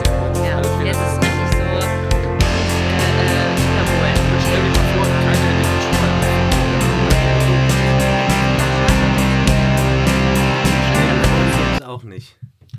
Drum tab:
CC |--------|x-------|--------|--------|
HH |xxxxxxxx|-xxxxxxx|xxxxxxxx|xxxxxxxx|
SD |----o---|o-o-o-o-|o-o-o-o-|o-o-o-o-|
BD |o----o-o|o-----o-|o-----o-|o-----o-|

CC |--------|
HH |xxxxxxxx|
SD |o-o-o-o-|
BD |o-----o-|